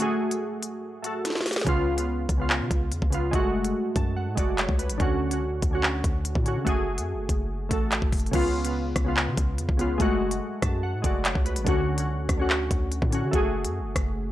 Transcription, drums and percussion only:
0.31 closed hi-hat
0.62 closed hi-hat
1.04 closed hi-hat
1.25 snare, closed hi-hat
1.30 snare
1.35 snare
1.41 snare
1.46 snare, closed hi-hat, open hi-hat
1.51 snare, closed hi-hat
1.56 snare, closed hi-hat
1.61 snare
1.67 kick, closed hi-hat
1.98 closed hi-hat
2.29 kick, closed hi-hat
2.50 clap
2.71 kick, closed hi-hat
2.92 closed hi-hat
3.02 kick
3.12 closed hi-hat
3.33 kick, closed hi-hat
3.65 closed hi-hat
3.96 kick, closed hi-hat
4.37 kick, closed hi-hat
4.58 clap, closed hi-hat
4.69 kick
4.79 closed hi-hat
4.90 closed hi-hat
5.00 kick, closed hi-hat
5.31 closed hi-hat
5.62 kick, closed hi-hat
5.83 clap
6.04 kick, closed hi-hat
6.25 closed hi-hat
6.35 kick
6.46 closed hi-hat
6.67 kick, closed hi-hat
6.98 closed hi-hat
7.29 kick, closed hi-hat
7.71 kick, closed hi-hat
7.92 clap, closed hi-hat
8.02 kick
8.12 kick, closed hi-hat, open hi-hat
8.19 closed hi-hat
8.26 closed hi-hat
8.33 kick, closed hi-hat, crash
8.65 closed hi-hat
8.96 kick, cross-stick, closed hi-hat
9.17 clap
9.37 kick, closed hi-hat
9.58 closed hi-hat
9.69 kick
9.79 closed hi-hat
10.00 kick, closed hi-hat
10.31 closed hi-hat
10.62 kick, cross-stick, closed hi-hat
11.04 kick, closed hi-hat
11.25 clap, closed hi-hat
11.35 kick
11.46 closed hi-hat
11.56 closed hi-hat
11.67 kick, closed hi-hat
11.98 closed hi-hat
12.29 kick, cross-stick, closed hi-hat
12.50 clap
12.71 kick, closed hi-hat
12.92 closed hi-hat
13.02 kick
13.12 closed hi-hat
13.33 kick, closed hi-hat
13.65 closed hi-hat
13.96 kick, cross-stick, closed hi-hat

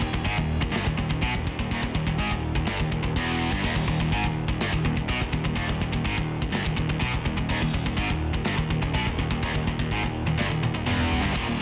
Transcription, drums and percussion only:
0.02 kick
0.14 kick
0.26 kick, china
0.38 kick
0.62 kick
0.75 snare, china
0.87 kick
0.99 kick
1.11 kick
1.23 kick, china
1.35 kick
1.47 kick
1.59 kick
1.71 kick, china
1.83 kick
1.95 kick
2.07 kick
2.19 kick, china
2.31 kick
2.55 kick
2.67 snare, china
2.80 kick
2.92 kick
3.04 kick
3.16 kick, china
3.52 kick
3.64 kick, china, crash
3.76 kick
3.88 kick
4.00 kick
4.12 kick, china
4.24 kick
4.48 kick
4.60 snare, china
4.73 kick
4.85 kick
4.97 kick
5.09 kick, china
5.21 kick
5.33 kick
5.45 kick
5.57 kick, china
5.69 kick
5.81 kick
5.93 kick
6.06 kick, china
6.18 kick
6.42 kick
6.54 snare, china
6.66 kick
6.78 kick
6.90 kick
7.02 kick, china
7.14 kick
7.26 kick
7.38 kick
7.50 kick, china, crash
7.62 kick
7.74 kick
7.86 kick
7.98 kick, china
8.10 kick
8.34 kick
8.45 snare, china
8.58 kick
8.70 kick
8.83 kick
8.95 kick, china
9.07 kick
9.19 kick
9.31 kick
9.43 kick, china
9.55 kick
9.67 kick
9.79 kick
9.91 kick, china
10.03 kick
10.41 snare
10.64 high tom
10.87 mid tom
11.00 mid tom
11.12 floor tom
11.23 floor tom
11.36 kick, crash, china

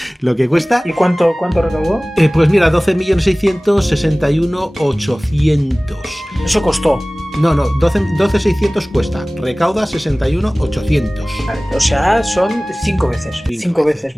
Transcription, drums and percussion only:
1.52 kick, closed hi-hat
1.70 closed hi-hat
1.84 closed hi-hat
2.02 closed hi-hat
2.16 cross-stick, closed hi-hat
2.34 closed hi-hat
2.49 closed hi-hat
2.65 kick, closed hi-hat
2.80 closed hi-hat
2.99 closed hi-hat
3.13 kick, closed hi-hat
3.31 closed hi-hat
3.47 cross-stick, closed hi-hat
3.63 closed hi-hat
3.78 kick, closed hi-hat
3.96 closed hi-hat
4.10 closed hi-hat
4.28 closed hi-hat
4.42 closed hi-hat
4.60 closed hi-hat
4.75 cross-stick, closed hi-hat
4.92 closed hi-hat
5.07 cross-stick, closed hi-hat
5.24 kick, closed hi-hat
5.38 kick, closed hi-hat
5.57 cross-stick, closed hi-hat
5.71 kick, closed hi-hat
5.88 closed hi-hat
6.04 cross-stick, closed hi-hat
6.21 closed hi-hat
6.36 kick, closed hi-hat
6.53 closed hi-hat
6.68 closed hi-hat
6.86 closed hi-hat
7.00 closed hi-hat
7.18 closed hi-hat
7.32 cross-stick, closed hi-hat
7.51 closed hi-hat
7.65 closed hi-hat
7.82 kick, closed hi-hat
7.96 closed hi-hat
8.15 cross-stick, closed hi-hat
8.29 kick, closed hi-hat
8.47 closed hi-hat
8.63 cross-stick, closed hi-hat
8.80 closed hi-hat
8.95 kick, closed hi-hat
9.12 closed hi-hat
9.27 closed hi-hat
9.45 closed hi-hat
9.60 closed hi-hat
9.77 closed hi-hat
9.91 cross-stick, closed hi-hat
10.09 closed hi-hat
10.24 kick, closed hi-hat
10.41 kick, closed hi-hat
10.55 kick, closed hi-hat
10.74 closed hi-hat
10.88 kick, closed hi-hat
11.06 closed hi-hat
11.39 snare
11.54 snare
11.71 snare
11.85 kick, closed hi-hat
12.03 closed hi-hat
12.17 closed hi-hat
12.35 closed hi-hat
12.49 cross-stick, closed hi-hat
12.67 closed hi-hat
12.82 closed hi-hat
12.99 kick, closed hi-hat
13.13 closed hi-hat
13.32 cross-stick, closed hi-hat
13.46 kick, closed hi-hat

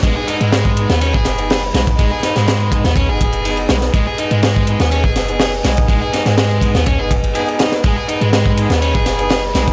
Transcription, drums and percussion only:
0.03 kick, closed hi-hat, crash, ride
0.28 closed hi-hat, ride
0.41 closed hi-hat
0.52 snare, closed hi-hat, ride
0.65 kick
0.77 closed hi-hat, ride
0.90 snare, closed hi-hat
1.01 closed hi-hat, ride
1.14 kick
1.25 snare, closed hi-hat, ride
1.38 closed hi-hat, ride
1.50 snare, closed hi-hat, open hi-hat
1.74 snare, closed hi-hat, ride
1.87 kick, closed hi-hat
1.99 kick, closed hi-hat, ride
2.23 snare, closed hi-hat, ride
2.36 snare, closed hi-hat
2.48 snare, closed hi-hat, ride
2.60 ride
2.72 kick, closed hi-hat, ride
2.84 snare, closed hi-hat
2.96 kick, closed hi-hat, ride
3.21 kick, closed hi-hat, ride
3.32 closed hi-hat, ride
3.45 closed hi-hat, ride
3.57 ride
3.69 snare, closed hi-hat, ride
3.81 snare, closed hi-hat
3.94 kick, closed hi-hat, ride
4.18 closed hi-hat, ride
4.31 closed hi-hat
4.42 snare, closed hi-hat, ride
4.56 kick
4.67 closed hi-hat, ride
4.80 snare, closed hi-hat
4.91 closed hi-hat, ride
5.04 kick
5.16 snare, closed hi-hat, ride
5.28 closed hi-hat, ride
5.40 snare, closed hi-hat, open hi-hat
5.65 snare, closed hi-hat, ride
5.77 kick, closed hi-hat
5.88 kick, closed hi-hat, ride
6.13 snare, closed hi-hat, ride
6.26 snare, closed hi-hat
6.38 snare, closed hi-hat, ride
6.51 ride
6.61 kick, closed hi-hat, ride
6.75 snare, closed hi-hat
6.86 kick, closed hi-hat, ride
7.11 kick, closed hi-hat, ride
7.24 closed hi-hat, ride
7.35 closed hi-hat, ride
7.48 ride
7.59 snare, closed hi-hat, ride
7.72 snare, closed hi-hat
7.84 kick, closed hi-hat, ride
8.08 closed hi-hat, ride
8.21 closed hi-hat
8.33 snare, closed hi-hat, ride
8.46 kick
8.57 closed hi-hat, ride
8.70 snare, closed hi-hat
8.82 closed hi-hat, ride
8.95 kick
9.06 snare, closed hi-hat, ride
9.19 closed hi-hat, ride
9.29 snare, closed hi-hat, open hi-hat
9.55 snare, closed hi-hat, ride
9.68 kick, closed hi-hat

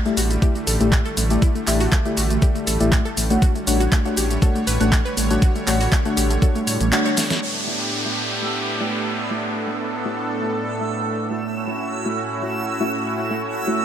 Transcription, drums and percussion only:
0.06 closed hi-hat, shaker
0.17 open hi-hat, shaker
0.31 closed hi-hat, shaker
0.42 kick, closed hi-hat, shaker
0.56 closed hi-hat, shaker
0.67 open hi-hat, shaker
0.81 closed hi-hat, shaker
0.92 kick, clap, closed hi-hat, shaker
1.06 closed hi-hat, shaker
1.17 open hi-hat, shaker
1.30 closed hi-hat, shaker
1.42 kick, closed hi-hat, shaker
1.55 closed hi-hat, shaker
1.67 clap, open hi-hat, shaker
1.80 open hi-hat, shaker
1.92 kick, clap, closed hi-hat, shaker
2.06 closed hi-hat, shaker
2.17 open hi-hat, shaker
2.30 closed hi-hat, shaker
2.42 kick, closed hi-hat, shaker
2.56 closed hi-hat, shaker
2.67 open hi-hat, shaker
2.81 closed hi-hat, shaker
2.92 kick, clap, closed hi-hat, shaker
3.06 closed hi-hat, shaker
3.17 open hi-hat, shaker
3.30 closed hi-hat, shaker
3.42 kick, closed hi-hat, shaker
3.56 closed hi-hat, shaker
3.67 open hi-hat, shaker
3.81 closed hi-hat, shaker
3.92 kick, clap, closed hi-hat, shaker
4.06 closed hi-hat, shaker
4.17 open hi-hat, shaker
4.31 closed hi-hat, shaker
4.42 kick, closed hi-hat, shaker
4.56 closed hi-hat, shaker
4.67 open hi-hat, shaker
4.81 closed hi-hat, shaker
4.92 kick, clap, closed hi-hat, shaker
5.06 closed hi-hat, shaker
5.17 open hi-hat, shaker
5.31 closed hi-hat, shaker
5.42 kick, closed hi-hat, shaker
5.56 closed hi-hat, shaker
5.67 clap, open hi-hat, shaker
5.81 open hi-hat, shaker
5.92 kick, clap, shaker
6.05 closed hi-hat, shaker
6.17 open hi-hat, shaker
6.30 closed hi-hat, shaker
6.42 kick, closed hi-hat, shaker
6.56 closed hi-hat, shaker
6.67 open hi-hat, shaker
6.81 closed hi-hat, shaker
6.92 clap, closed hi-hat, shaker
7.06 closed hi-hat, shaker
7.17 snare, open hi-hat, shaker
7.30 snare, closed hi-hat, shaker
11.17 shaker
11.31 shaker
11.42 shaker
11.67 shaker
12.17 shaker
12.42 shaker
12.67 shaker
12.92 shaker
13.17 shaker
13.67 shaker

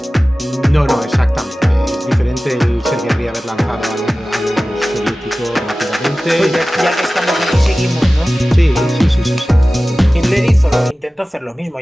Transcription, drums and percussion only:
0.04 closed hi-hat, shaker
0.15 kick, clap, closed hi-hat, shaker
0.40 open hi-hat, shaker
0.53 closed hi-hat, shaker
0.64 kick, clap, closed hi-hat, shaker
0.89 open hi-hat, shaker
1.02 closed hi-hat, shaker
1.13 kick, clap, closed hi-hat, shaker
1.38 open hi-hat, shaker
1.51 closed hi-hat, shaker
1.62 kick, clap, closed hi-hat, shaker
1.87 open hi-hat, shaker
1.94 closed hi-hat
2.01 closed hi-hat, shaker
2.12 kick, clap, closed hi-hat, shaker
2.37 open hi-hat, shaker
2.50 closed hi-hat, shaker
2.61 kick, clap, closed hi-hat, shaker
2.86 open hi-hat, shaker
2.99 closed hi-hat, shaker
3.10 kick, clap, closed hi-hat, shaker
3.35 open hi-hat, shaker
3.48 closed hi-hat, shaker
3.59 kick, clap, closed hi-hat, shaker
3.84 clap, open hi-hat, shaker
3.91 closed hi-hat
3.97 closed hi-hat, shaker
4.08 kick, clap, closed hi-hat, shaker
4.34 clap, open hi-hat, shaker
4.47 closed hi-hat, shaker
4.58 kick, clap, closed hi-hat, shaker
4.83 clap, open hi-hat, shaker
4.96 closed hi-hat, shaker
5.07 kick, clap, closed hi-hat, shaker
5.32 clap, open hi-hat, shaker
5.45 closed hi-hat, shaker
5.56 kick, clap, closed hi-hat, shaker
5.70 clap
5.81 clap, open hi-hat, shaker
5.87 closed hi-hat
5.94 clap, closed hi-hat, shaker
6.05 kick, clap, closed hi-hat, shaker
6.18 clap
6.30 clap, open hi-hat, shaker
6.43 clap, closed hi-hat, shaker
6.54 kick, clap, closed hi-hat, shaker
6.61 clap
6.67 clap
6.73 clap
6.79 clap, open hi-hat, shaker
6.86 clap
6.92 clap, closed hi-hat, shaker
6.98 clap
7.04 kick, clap, closed hi-hat, shaker
7.10 clap
7.17 clap
7.22 clap
7.28 clap, open hi-hat, shaker
7.35 clap
7.42 clap, closed hi-hat, shaker
7.47 clap
7.53 kick, closed hi-hat, crash, shaker
7.66 finger snap, closed hi-hat
7.78 open hi-hat, shaker
7.91 closed hi-hat, shaker
8.02 kick, snare, closed hi-hat, shaker
8.15 closed hi-hat
8.27 open hi-hat, shaker
8.40 closed hi-hat, shaker
8.51 kick, closed hi-hat, shaker
8.76 open hi-hat, shaker
8.89 closed hi-hat, shaker
9.00 kick, snare, closed hi-hat, shaker
9.13 closed hi-hat
9.25 open hi-hat, shaker
9.38 finger snap, closed hi-hat, shaker
9.50 kick, closed hi-hat, shaker
9.63 closed hi-hat
9.74 open hi-hat, shaker
9.87 closed hi-hat, shaker
9.99 kick, snare, closed hi-hat, shaker
10.12 closed hi-hat
10.23 snare, open hi-hat, shaker
10.37 closed hi-hat, shaker
10.48 kick, closed hi-hat, shaker
10.72 open hi-hat, shaker
10.86 closed hi-hat, shaker

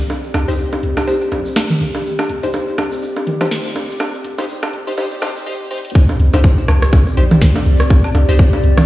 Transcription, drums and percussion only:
0.10 low bongo, shaker
0.24 shaker
0.34 open hi-hat, low bongo, high woodblock
0.48 closed hi-hat, shaker
0.59 shaker
0.73 closed hi-hat, low bongo, shaker
0.83 open hi-hat
0.97 closed hi-hat, low bongo, high woodblock, shaker
1.07 open hi-hat, shaker
1.21 closed hi-hat, shaker
1.32 open hi-hat, low bongo
1.46 open hi-hat, shaker
1.56 snare, low bongo, high woodblock, shaker
1.70 closed hi-hat, mid tom, shaker
1.81 open hi-hat
1.95 closed hi-hat, low bongo, shaker
2.06 shaker
2.19 low bongo, high woodblock, shaker
2.29 open hi-hat
2.43 closed hi-hat, shaker
2.53 low bongo, shaker
2.67 shaker
2.78 open hi-hat, low bongo, high woodblock
2.92 closed hi-hat, shaker
3.03 open hi-hat, shaker
3.16 low bongo, shaker
3.27 open hi-hat, mid tom
3.41 open hi-hat, mid tom, low bongo, high woodblock, shaker
3.51 snare, closed hi-hat, shaker
3.65 shaker
3.76 open hi-hat, low bongo
3.90 shaker
4.00 low bongo, high woodblock, shaker
4.14 shaker
4.24 open hi-hat
4.38 closed hi-hat, low bongo, shaker
4.48 shaker
4.63 closed hi-hat, low bongo, high woodblock, shaker
4.73 open hi-hat
4.87 closed hi-hat, shaker
4.97 open hi-hat, low bongo, shaker
5.12 closed hi-hat, shaker
5.22 open hi-hat, low bongo, high woodblock
5.36 open hi-hat, shaker
5.71 closed hi-hat
5.78 closed hi-hat
5.85 closed hi-hat
5.90 closed hi-hat
5.95 kick, shaker
6.09 low bongo, shaker
6.20 open hi-hat
6.33 closed hi-hat, low bongo, shaker
6.44 kick, shaker
6.58 shaker
6.68 cross-stick, open hi-hat, low bongo, high woodblock
6.82 cross-stick, closed hi-hat, shaker
6.93 kick, low bongo, shaker
7.07 shaker
7.17 open hi-hat
7.31 mid tom, low bongo, shaker
7.41 kick, snare, closed hi-hat, shaker
7.56 low bongo, shaker
7.66 open hi-hat
7.79 cross-stick, shaker
7.90 kick, low bongo, shaker
8.04 high woodblock, shaker
8.15 open hi-hat, low bongo
8.29 closed hi-hat, shaker
8.39 kick, shaker
8.53 closed hi-hat, low bongo, shaker
8.63 open hi-hat
8.77 cross-stick, closed hi-hat, mid tom, low bongo, shaker

